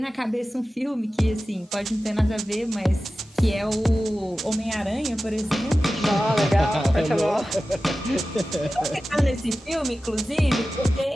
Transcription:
1.19 kick, shaker
1.39 shaker
1.72 shaker
1.86 shaker
2.06 shaker
2.19 kick
2.39 shaker
2.52 shaker
2.72 shaker
2.85 kick
3.05 shaker
3.19 shaker
3.38 kick, shaker
3.72 shaker
3.85 kick, shaker
4.06 shaker
4.38 shaker
4.52 shaker
4.72 shaker
5.05 shaker
5.19 shaker
5.38 shaker
5.51 cross-stick
5.72 kick, shaker
5.84 cross-stick, shaker
6.04 cross-stick, shaker
6.38 cross-stick, shaker
6.52 kick, shaker
6.71 shaker
6.85 kick, shaker
7.05 shaker
7.18 shaker
7.38 shaker
7.52 shaker
7.71 shaker
7.85 cross-stick, shaker
8.05 shaker
8.19 shaker
8.38 shaker
8.52 shaker
8.71 shaker
8.85 shaker
9.04 shaker
9.18 kick, shaker
9.38 shaker
9.52 shaker
9.71 shaker
9.85 shaker
10.04 shaker
10.18 shaker
10.38 kick, shaker
10.52 cross-stick, shaker
10.72 shaker
10.85 kick, shaker

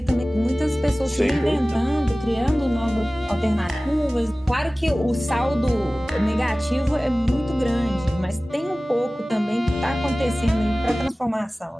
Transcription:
0.07 D2 D3 C4 E4 A4, kick, closed hi-hat
0.13 F4 D5
0.48 closed hi-hat
0.88 C2, kick, closed hi-hat
1.28 D2 G4, finger snap, closed hi-hat
1.69 closed hi-hat
2.08 B1, kick, closed hi-hat
2.47 C2 C3 C4 D#4 F4, kick, closed hi-hat
2.52 A#4 D5
2.88 closed hi-hat
3.29 D#2, closed hi-hat
3.69 C2 D#4, finger snap, closed hi-hat
4.09 closed hi-hat
4.47 C#2, kick, closed hi-hat
4.86 D2 F3 C4 E4, kick, closed hi-hat
4.90 A4 D5
4.96 F4
5.28 D4, closed hi-hat
5.68 C2 C4, kick, closed hi-hat
6.08 D2 D#4, finger snap, closed hi-hat
6.47 D4, closed hi-hat
6.87 B1 C4, kick, closed hi-hat
7.27 C2 C3 D#3 C4 F4, kick, closed hi-hat
7.31 A#4 D5
7.68 closed hi-hat
8.07 D#2, kick, closed hi-hat
8.50 D4
9.30 F4
9.67 D2 F3 C4 F4, kick, crash
9.71 A4 D5
10.08 closed hi-hat
10.48 C2 F4, kick, closed hi-hat
10.88 D2, snare, closed hi-hat

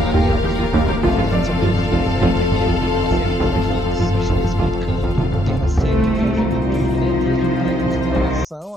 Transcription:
Already playing: D#1 F3 A#3 G4 A#4 F5
0.13 D#2 F4 G4 G5, taiko low-mid
0.28 D#2 G4, taiko
0.43 D#2 G4
0.58 D#2 F4
0.73 D#2 G4, taiko
0.88 D#2 G4
1.02 F1 F2 F3 A3 C4 F4 A4 F5, taiko
1.18 F2 F3 F4, taiko low-mid
1.32 F1 F2 C4 D5
1.47 F2 F4
1.62 F1 F2 F3 F4, taiko low-mid
1.77 F2 C4
1.92 F1 F2 F4, taiko
2.07 F3, taiko low-mid
2.21 F1 F2 A3 F4, taiko
2.37 F2
2.51 F1 F2 C4, taiko low-mid
2.66 F2 F4, taiko
2.81 F1 F2 F4
2.95 F2 C4
3.10 F1 F2 F4, taiko
3.24 F2 F4
3.39 F1 F2 A3 F4, taiko
3.55 F2 F3 F4, taiko low-mid
3.69 F1 F2 C4 F5
3.84 F2 F4
3.99 F1 F2 F3 F4, taiko low-mid
4.13 F2 C4
4.29 F1 F2 F4, taiko
4.44 F3, taiko low-mid
4.58 F1 F2 A3 F4, taiko
4.74 F2
4.88 F1 F2 C4, taiko low-mid
5.03 F2 F4, taiko
5.18 F1 F2 F4, taiko mid
5.33 F2 C4, taiko low-mid
5.47 F1 F2 F4, taiko mid
5.62 F2 F4, taiko low
5.76 C2 G3 A3 C4 D#4 A4 C5 D#5 A#5, taiko, impact
5.92 C2
6.07 C3 G4
6.22 C3, taiko mid
6.37 C2 F4 A#5
6.52 C2, taiko mid
6.67 C2 G3
6.81 C2, taiko mid
6.96 C2 F3
7.11 C3
7.26 C2
7.42 C2
7.56 C2 D#4 F5
7.71 C2
7.86 C2, taiko mid
8.01 C2
8.15 C2 D#3 G4 C5 C6, taiko
8.30 C2

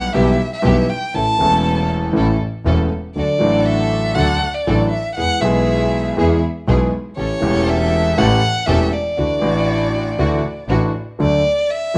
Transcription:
Already playing: B1 B2 B3 G4 F#5
0.13 B1 B2 E3 G3 B3 E4 G4 E5
0.53 E5
0.62 B1 B2 E3 G3 B3 E4 G4
0.90 G5
1.14 A1 A2 E3 A3 C#4 E4 A4 A5
1.38 E1 E2 E3 A3 C#4 E4 A4
1.43 A4
2.12 A1 A2 E3 A3 C#4 E4 A4
2.65 E1 E2 E3 A3 C#4 E4 A4
3.16 D2 D3 F#3 A3 D4 F#4 A4 D5
3.39 A1 A2 F#3 A3 D4 F#4 A4
3.43 A4
3.66 E5
4.15 D2 D3 F#3 A3 D4 F#4 A4 F#5
4.54 D5
4.67 A1 A2 F#3 A3 D4 F#4 A4
4.90 E5
5.16 E2 E3 G#3 B3 E4 G#4 F#5
5.40 B1 B2 E3 G#3 B3 E4 G#4 E5
5.45 G#4
6.17 E2 E3 G#3 B3 E4 G#4
6.67 B1 B2 E3 G#3 B3 E4 G#4
7.17 A1 A2 E3 A3 C#4 G4 A4 C#5
7.40 E1 E2 E3 A3 C#4 G4 A4
7.69 E5
8.17 A1 A2 E3 A3 C#4 G4 A4 F#5
8.66 E1 E2 E3 A3 C#4 G4 A4 E5
8.93 D5
9.16 D2 D3 E3 A3 D4 E4 F#4
9.40 A1 A2 E3 A3 D4 E4 F#4
9.44 F#4
10.18 D2 D3 E3 A3 D4 E4 F#4
10.68 A1 A2 E3 A3 D4 E4 F#4
11.19 D2 D3 F#3 A3 D4 A4 D5
11.71 E5
11.94 F#3

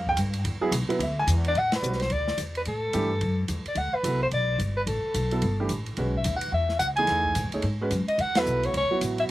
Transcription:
Already playing: F2
0.07 G5, kick
0.17 G2, hi-hat pedal, ride
0.33 ride
0.44 E2, ride
0.61 F#3 B3 E4 G#4, muted upright bass stroke
0.72 B1, hi-hat pedal, ride
0.89 F#3 B3 E4 B4, muted upright bass stroke, ride
0.99 D2 E5, ride
1.19 G#5
1.27 E2, hi-hat pedal, ride
1.44 D5, ride
1.55 A1 F#5, ride
1.72 B4, snare, ride
1.82 B1 G3 C4 F#4 B4, hi-hat pedal
1.93 snare
2.00 C5, snare, ride
2.10 D2 D5, ride
2.28 snare
2.37 E2, hi-hat pedal, ride
2.55 B4, ride
2.65 A2 A4, ride
2.93 G2 E3 A3 D4 G4, hi-hat pedal, ride
3.21 F#2, ride
3.48 E2, hi-hat pedal, ride
3.65 D5, muted upright bass stroke, ride
3.75 D2 F#5, ride
3.93 B4, muted upright bass stroke
4.03 C2 F#3 B3 E4 A4, hi-hat pedal, ride
4.23 C5
4.31 B1 D5, ride
4.58 G1, hi-hat pedal, ride
4.77 B4
4.87 A1 A4, ride
5.04 muted upright bass stroke
5.14 B1, hi-hat pedal, ride
5.31 F#3 B3 E4 A4, ride
5.42 G1, ride
5.60 E3 A3 D4 G4
5.69 A1, hi-hat pedal, ride
5.86 ride
5.97 B1 G#3 C#4 F#4 B4, ride
6.14 E5, kick
6.24 D#2, hi-hat pedal, ride
6.37 F#5
6.41 ride
6.52 E2 E5
6.69 snare
6.79 C#2 F#5, hi-hat pedal, ride
6.96 E3 A3 D#4 G#4 G#5, ride
7.07 E2, snare, ride
7.25 kick
7.35 A2, hi-hat pedal, ride
7.44 F#2
7.52 E2 A3 D#4 G#4 C#5, ride
7.62 G#2, ride
7.81 G#3 C#4 F#4 B4
7.91 F#2, hi-hat pedal, ride
8.08 D#5, muted upright bass stroke, ride
8.18 E2 F#5, ride
8.35 F#3 B3 E4 A4 B4, snare, ride
8.46 B1, hi-hat pedal
8.63 C#5, ride
8.73 C#2 C#5, ride
8.91 F#3 B3 E4 F#4, muted upright bass stroke
9.01 A1, hi-hat pedal, ride
9.18 E5, ride

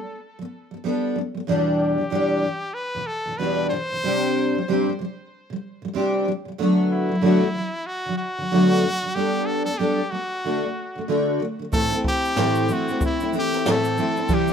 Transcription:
Already playing: G3 B3 A4
0.39 G3 B3
0.71 G3 B3
0.84 G3 B3 D4 A4
1.16 G3 B3
1.34 G3 B3
1.47 E2 B2 E3 G3 D4 G4
1.80 G4
1.98 E2 B2 E3
2.10 E2 B2 E3 G3 D4 G4
2.42 E2 B2 E3
2.74 B4
2.95 E2 B2 E3
3.07 A4
3.26 E2 B2 E3
3.38 E2 B2 E3 G3 D4 G4 B4
3.70 E2 B2 E3 C5
3.90 E2 B2 E3
4.04 C3 G3 C4 D4 G4
4.55 C3 G3
4.68 C3 G3 C4 D4 G4
4.86 C3 G3
4.99 C3 G3
5.50 C3 G3
5.82 C3 G3
5.93 C3 G3 C4 D4 G4
6.25 C3 G3
6.45 C3 G3
6.58 D3 F#3 A3 B3 F#4
6.93 E4
7.09 D3 F#3
7.21 D3 F#3 A3 B3 F#4
7.42 D3 F#3
7.54 D3 F#3
7.86 F#4
8.06 D3 F#3
8.18 F#4
8.38 D3 F#3
8.51 D3 F#3 A3 B3 F#4
8.83 D3 F#3
9.03 D3 F#3
9.15 G3 B3 D4 G4 A4
9.46 A4
9.66 G3 B3 A4
9.78 G3 B3 D4 G4 A4
9.99 G3
10.11 G3 B3 F#4
10.44 D3 A3 D4 F#4
10.63 D3 A3
10.95 D3 A3
11.08 D3 A3 D4 F#4
11.40 D3 A3
11.59 D3 A3
11.72 A2 E3 A3 C4 E4 A4, kick, shaker
11.92 A3 C4 E4, shaker
12.04 G4, kick
12.25 shaker
12.36 A2 E3 A3 C4 E4, snare, shaker
12.55 shaker
12.68 E3 A3 C4 E4, shaker
12.73 F#4
12.88 A3 C4 E4, shaker
13.01 kick, shaker
13.06 E4
13.20 A3 C4 E4, shaker
13.32 E3 A3 C4 E4, shaker
13.39 G4
13.53 snare, shaker
13.66 A2 E3 A3 C4 E4, snare, shaker
13.71 A4
13.84 shaker
13.97 E3 A3 C4 E4, shaker
14.16 A3 C4 E4, shaker
14.28 C3 E3 G3 C4 E4, kick, shaker
14.34 G4
14.48 C4 E4, shaker

